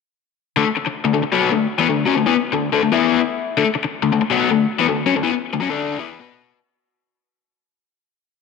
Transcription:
0.57 D3 A3
0.67 muted overdriven electric guitar stroke
0.77 muted overdriven electric guitar stroke
0.87 muted overdriven electric guitar stroke
1.05 D3 A3
1.14 D3 A3
1.24 muted overdriven electric guitar stroke
1.33 B2 F#3 B3
1.51 D3 A3
1.79 E3 B3
1.90 D3 A3
2.06 F#3 C#4
2.17 D3 A3
2.26 E3 B3
2.36 muted overdriven electric guitar stroke
2.53 D3 A3
2.72 D3 A3
2.83 D3 A3
2.92 E3 B3 E4
3.57 D3 A3
3.66 muted overdriven electric guitar stroke
3.75 muted overdriven electric guitar stroke
3.84 muted overdriven electric guitar stroke
4.03 D3 A3
4.12 D3 A3
4.22 muted overdriven electric guitar stroke
4.30 B2 F#3 B3
4.50 D3 A3
4.79 E3 B3
4.88 D3 A3
5.06 F#3 C#4
5.15 D3 A3
5.23 E3 B3
5.33 muted overdriven electric guitar stroke
5.54 D3 A3
5.61 F#3 C#4
5.70 D3 A3 D4
5.98 E3 B3 E4
6.19 B3 F#4 B4

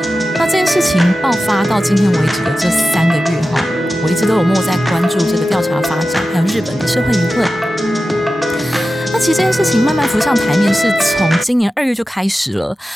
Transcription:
Already playing: B2 G#3 B4
0.03 D2, shaker
0.20 E3, shaker
0.35 E4 E5, kick, shaker
0.53 D3
0.67 D5, low woodblock, shaker
0.84 E2, shaker
1.00 E4 B4, kick, clap, shaker
1.32 G#1 G#3, shaker
1.49 shaker
1.64 E1 E3 G#4, kick, shaker
1.73 A4
1.80 D3 G#4
1.97 shaker
2.14 E1 E3 A4, shaker
2.29 E4, kick, clap, shaker
2.46 D3, low woodblock
2.61 D2 E5, shaker
2.78 shaker
2.93 E1 E4, kick, shaker
3.10 low woodblock
3.26 B2, low woodblock, shaker
3.42 E1 E3, shaker
3.57 G#1 B3 B4, kick, clap, shaker
3.75 E4
3.90 E2, shaker
4.07 E3, shaker
4.23 E1 E4 G#4, kick, shaker
4.40 D3
4.55 shaker
4.72 E1, shaker
4.87 E4 G#4, kick, clap, shaker
5.04 low woodblock
5.19 D2 G#3, shaker
5.37 shaker
5.52 E3 C5, kick, shaker
5.68 D3
5.84 B4, low woodblock, shaker
6.01 E2 E3, shaker
6.16 E4, kick, clap, shaker
6.33 D3
6.49 G#1, shaker
6.66 shaker
6.80 E1 E4 B4, kick, shaker
7.12 G#3, shaker
7.30 E1 A4, shaker
7.45 E3, kick, clap, shaker
7.62 D3, low woodblock
7.78 D2 G#4, shaker
7.94 E3, shaker
8.09 E1 E4 G#4, kick, shaker
8.27 D3, low woodblock
8.42 B4, low woodblock, shaker
8.59 E1, shaker
8.74 E4 C5, kick, clap, shaker
9.06 G#3, shaker
9.24 shaker
9.39 E1 E3 B4, kick, shaker
9.56 D3
9.71 shaker
9.88 E1 E3, shaker
10.03 E4 B4, kick, clap, shaker
10.20 D3, low woodblock
10.35 D2, shaker
10.53 shaker
10.67 E4 E5, kick, shaker
10.99 G#3 D5, low woodblock, shaker
11.17 E2, shaker
11.31 E3 B4, kick, clap, shaker

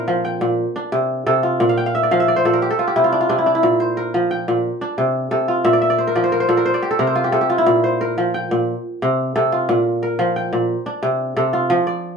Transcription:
Already playing: A#2 A#3 C4 D4 E4 G4 A#4 C5
0.08 F3
0.25 G5
0.41 A#2
0.76 D4
0.92 C3
1.26 C3 A4
1.43 F4
1.60 A#2
1.69 F5
1.77 G5
1.86 F5
1.95 E5
2.03 D5
2.11 F3 F5
2.20 E5
2.28 D5
2.36 C5
2.45 A#2 A4
2.53 A#4
2.62 G4
2.71 A4
2.79 F4
2.88 G4
2.96 C3 E4
3.04 F4
3.12 D4
3.21 F4
3.29 C3 D4
3.38 E4
3.46 D4
3.55 E4
3.63 A#2
3.80 C5
3.97 A#4
4.14 F3
4.31 G5
4.48 A#2
4.81 D4
4.98 C3
5.31 C3 A4
5.48 F4
5.65 A#2 E5
5.73 D5
5.82 E5
5.90 D5
5.98 C5
6.07 A#4
6.15 F3 D5
6.24 C5
6.32 A#4
6.40 C5
6.49 A#2 A4
6.57 A#4
6.66 C5
6.74 D5
6.83 G4
6.91 A4
6.99 C3 A#4
7.07 C5
7.15 F4
7.24 G4
7.32 C3 A4
7.41 G4
7.50 F4
7.58 E4
7.66 A#2
7.84 C5
8.01 A#4
8.18 F3
8.34 G5
8.51 A#2
9.02 C3
9.36 C3 A4
9.52 F4
9.69 A#2
10.03 A#4
10.19 F3
10.36 G5
10.53 A#2
10.86 D4
11.03 C3
11.36 C3 A4
11.53 F4
11.70 F3
11.87 D5

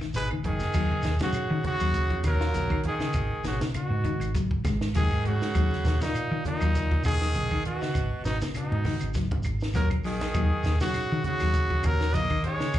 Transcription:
0.01 D#3, snare, shekere
0.14 G#1 G#3 B4, closed hi-hat, shekere
0.31 D#3, high conga, claves
0.44 F#1 D#3 G#4, kick, closed hi-hat, low conga, shekere
0.60 snare, high conga, shekere
0.73 D#2 F#3, kick, snare, crash, claves, shekere
0.92 high conga
1.03 D#2, snare, closed hi-hat, low conga, shekere
1.19 F#3 F#4, snare, high conga, shekere
1.23 C#3
1.33 muted fingered electric bass stroke, closed hi-hat, claves, shekere
1.50 D#3
1.63 C#3 F#4, closed hi-hat, high conga, low conga, shekere
1.80 D#2 F#3, closed hi-hat, claves, shekere
1.94 kick, closed hi-hat, high conga, shekere
2.10 F3, kick, closed hi-hat
2.24 D#2 F#3 A#4, kick, snare, closed hi-hat, high conga, low conga, claves, shekere
2.41 F4, snare, shekere
2.54 A#1, snare, closed hi-hat, high conga, shekere
2.70 D#3, kick, claves
2.83 G#4, closed hi-hat, low conga, shekere
2.88 D#3
3.00 C#3, snare, shekere
3.13 G#1, kick, closed hi-hat, claves, shekere
3.44 G#1 B2 C#3 F#4, snare, closed hi-hat, shekere
3.61 snare, high conga, shekere
3.74 B2 C#3 F#4, muted fingered electric bass stroke, closed hi-hat, claves, shekere
3.90 G#2
4.04 D#3, closed hi-hat, high conga, low conga, shekere
4.20 G#1, closed hi-hat, claves, shekere
4.35 F#3, kick, closed hi-hat, high conga, shekere
4.51 kick, high conga
4.64 G#1 G#3, kick, snare, closed hi-hat, high conga, claves, shekere
4.81 snare, shekere
4.94 D#2 D#3 F#3 G#4, closed hi-hat, high conga, shekere
5.11 G#2, kick, snare, closed hi-hat, claves
5.25 C#3 G#3 F#4, closed hi-hat, low conga, shekere
5.42 snare, shekere
5.55 D#2 F#3, kick, closed hi-hat, claves, shekere
5.71 snare, high conga
5.85 D#2, snare, closed hi-hat, low conga, shekere
6.01 A#2 F3 D#4, snare, high conga, shekere
6.15 muted fingered electric bass stroke, closed hi-hat, claves, shekere
6.31 D#3
6.45 A#2 D#4, closed hi-hat, high conga, low conga, shekere
6.61 D#2 F#3, closed hi-hat, claves, shekere
6.75 kick, closed hi-hat, high conga, shekere
6.91 F3, kick, closed hi-hat, high conga
7.04 D#2 D#3 G#4, kick, closed hi-hat, high conga, claves, shekere
7.21 F3, snare, shekere
7.34 A#1, closed hi-hat, high conga, shekere
7.51 D#3, kick, claves
7.65 B2 F#4, closed hi-hat, low conga, shekere
7.82 C#3, snare, shekere
7.94 G#1, kick, closed hi-hat, claves, shekere
8.25 G#1 B2 D#4, snare, closed hi-hat, low conga, shekere
8.41 snare, high conga, shekere
8.54 B2 C#3 D#4, muted fingered electric bass stroke, closed hi-hat, claves, shekere
8.72 G#2, high conga
8.84 D#3, open hi-hat, high conga, low conga, shekere
9.00 G#1, closed hi-hat, claves, shekere
9.14 F#3, kick, snare, closed hi-hat, high conga, shekere
9.31 kick, high conga
9.43 G#1, kick, closed hi-hat, claves, shekere
9.60 snare, shekere
9.74 D#2 F#3 A#4, snare, closed hi-hat, low conga, shekere
9.90 A#1, kick, closed hi-hat, claves
10.04 D#3 F#3 G#4, snare, open hi-hat, shekere
10.20 snare, low conga, shekere
10.34 D#2 F#3, kick, closed hi-hat, claves, shekere
10.63 D#2, snare, closed hi-hat, shekere
10.80 C#3 F#3 F#4, snare, high conga, shekere
10.94 muted fingered electric bass stroke, snare, closed hi-hat, claves, shekere
11.12 D#3
11.24 C#3 F#4, closed hi-hat, high conga, low conga, shekere
11.40 D#2 F#3, snare, closed hi-hat, claves, shekere
11.54 kick, closed hi-hat, high conga, shekere
11.70 F3, kick, closed hi-hat, high conga
11.83 D#2 F#3 A#4, kick, closed hi-hat, high conga, claves, shekere
11.99 F3, snare, shekere
12.13 A#1 A#3 D#5, snare, closed hi-hat, high conga, shekere
12.30 D#3, kick, claves
12.44 G#3 C#5, closed hi-hat, low conga, shekere
12.60 C#3, snare, shekere
12.73 G#1, kick, snare, closed hi-hat, claves, shekere

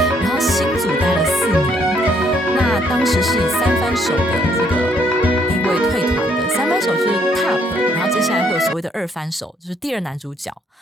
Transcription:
Already playing: G#3 B3 D#5
0.09 B3 E4 G#4 C#5, bodhran
0.20 G#3 B3 E4 G#4 B4, bodhran
0.36 B3 E4 G#4 D#5, bodhran
0.47 F#3 A#3 C#4 G#4 C#5, bodhran
0.60 C#4 G#4 C#5 D#5
0.64 A#3, bodhran
0.71 F#3 A#3 A#4 D#5, bodhran
0.76 C#4 G#4
0.88 A#3 C#4 G#4 B4, bodhran
1.00 F#3 A#3 C#4 G#4 C#5, bodhran
1.15 A#3 C#4 G#4 D#5
1.25 F#3 A#3 C#4 C#5 F#5, bodhran
1.29 G#4
1.41 A#3 C#4 G#4 A#4, bodhran
1.51 F#3 A#3 C#4 C#5 D#5, bodhran
1.55 F#4
1.67 A#3 C#4 F#4 F#5
1.76 F#3 A#3 F#5 G#5, bodhran
1.80 C#4 F#4 F#5
1.91 F#4 E5 G#5
1.95 A#3 C#4, bodhran
2.03 F#3 A#3 C#4 D#5 F#5
2.07 F#4, bodhran
2.20 A#3 C#4 F#4, bodhran
2.32 F#3 A#3 C#4 F#4 C#5, bodhran
2.47 A#3 C#4 F#4, bodhran
2.55 E3 D#5
2.59 G#3 B3 E4 B4, bodhran
2.73 G#3 B3 E4 D#5
2.82 E3 G#3 C#5 F#5
2.87 B3 E4 C#5, bodhran
2.99 G#3 B3 E4 B4, bodhran
3.08 E3 B4 C#5
3.12 G#3 B3 E4 B4, bodhran
3.25 G#3 B3 E4, bodhran
3.38 E3 G#3 B3 E4 C#5, bodhran
3.53 G#3 B3 E4 D#5, bodhran
3.65 F#3 A#3 C#4 E4 C#5, bodhran
3.79 A#3 C#4 E4 A#4
3.87 F#3 D#5
3.91 A#3 C#4 E4 G#4, bodhran
4.05 A#3 C#4 E4 A#4, bodhran
4.17 F#3 A#3 C#4 E4 C#5, bodhran
4.32 A#3 C#4 E4 B4, bodhran
4.44 F#3 A#3 C#4 E4 A#4, bodhran
4.59 A#3 C#4 E4, bodhran
4.64 C#5
4.70 B3 D#4 F#4 B4, bodhran
4.84 D#4 F#4 B4
4.93 B3 B4 C#5, bodhran
4.97 D#4 F#4 B4
5.11 D#4 F#4 B4, bodhran
5.20 B3 D#4 A#4 C#5, bodhran
5.24 F#4 B4
5.37 D#4 F#4 B4, bodhran
5.49 B3 D#4 F#4 B4, bodhran
5.63 D#4 F#4 G#4 B4, bodhran
5.73 G#3 B3 D#4 A#4 C#5
5.77 G#4 A#4
5.90 D#4 G#4 A#4 B4
6.01 G#3 B3 D#4 G#4 A#4
6.16 D#4 G#4 A#4 C#5
6.28 B3 D#4 G#4 A#4 D#5
6.43 D#4 G#4 A#4
6.52 G#3 B3 D#4 G#4 B4 F#5
6.56 A#4 B4
6.69 D#4 G#4 A#4
6.80 F#3 A#3 C#4 F#4 A#4
6.95 A#3 C#4 F#4
7.07 F#3 A#3 C#4 F#4 C#5
7.21 A#3 C#4 F#4
7.32 F#3 A#3 C#4 C#5 D#5
7.36 F#4
7.46 C#4 F#4 C#5 D#5
7.51 A#3
7.60 F#3 A#3 C#4 F#4
7.75 A#3 C#4 F#4 B4
7.86 E3 G#3 B3 E4
7.97 E4 F#5
8.01 G#3 B3 D#5
8.13 E3 G#3 B3 E4
8.28 G#3 B3 E4 E5
8.39 E3 G#3 B3 E4 F#5
8.54 G#3 B3 E4 E5
8.65 E3 G#3 B3 E4 C#5

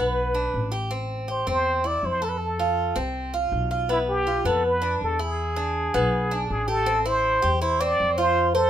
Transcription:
Already playing: B1
0.00 B3 B4
0.35 D4
0.54 A1
0.72 G4
0.91 C4
1.28 G4 C5
1.47 E2 C4 C5
1.84 E4 D5
2.03 F2 C5
2.22 A4
2.29 B4
2.38 A4
2.59 F4
2.96 C2 C4
3.34 F4
3.52 B1
3.71 F4
3.89 B3 E4
4.09 G4
4.27 F4
4.45 F2 B3 A4
4.66 B4
4.82 D4
5.01 E2 A4
5.19 E4 G#4
5.56 D4
5.94 B1 B3
6.31 D4
6.50 A1 G#4
6.68 G4 A4
6.86 C4
7.06 E4 C5
7.42 E2 G4
7.62 E4 C5
7.80 C4 D5
8.00 F2
8.17 F4 C5
8.54 A4 C5

